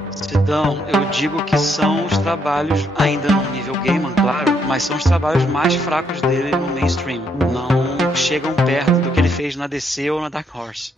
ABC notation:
X:1
M:4/4
L:1/16
Q:1/4=102
K:F
V:1 name="Synth arpeggio sound" clef=bass
z2 G,,2 D, z G,2 z2 D, z G, z G,,2 | z2 G,,2 D, z G,2 z2 F, z G,2 D2 | z2 F,,2 C, z F,2 z2 C, z F, z F,,2 | z2 F,,2 C, z F,2 z2 C, z F, z F,,2 |]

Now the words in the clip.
Sidão, eu digo que são os trabalhos, ainda no nível Gaiman, claro, mas são os trabalhos mais fracos dele no mainstream. Não chegam perto do que ele fez na DC ou na Dark Horse.